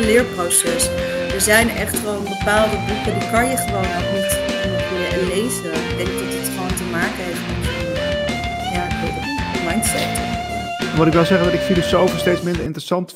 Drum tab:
HH |o-o-o-o-o-o-o-o-|o-o-o-o-o-o-o-o-|o-o-o-o-o-o-o---|o-o-o-o-o-o-o-o-|
SD |----o-------o---|----o-------o---|----o-------o-o-|----o-------o---|
FT |----------------|----------------|---------------o|----------------|
BD |oo---oo-o-oo---o|oooo-o-ooo-o-oo-|oo---oo---o-----|oooo-o-ooo-o-oo-|

HH |o-o-o-o-o-o-o-o-|
SD |----o-------o---|
FT |----------------|
BD |oo---oo-o-oo---o|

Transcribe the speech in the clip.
leerproces. Er zijn echt gewoon bepaalde boeken, die kan je gewoon ook niet nog le- lezen. Ik denk dat het gewoon te maken heeft met je, mm, ja, ik weet het niet, mindset. Of, eh, Dan moet ik wel zeggen dat ik filosofen steeds minder interessant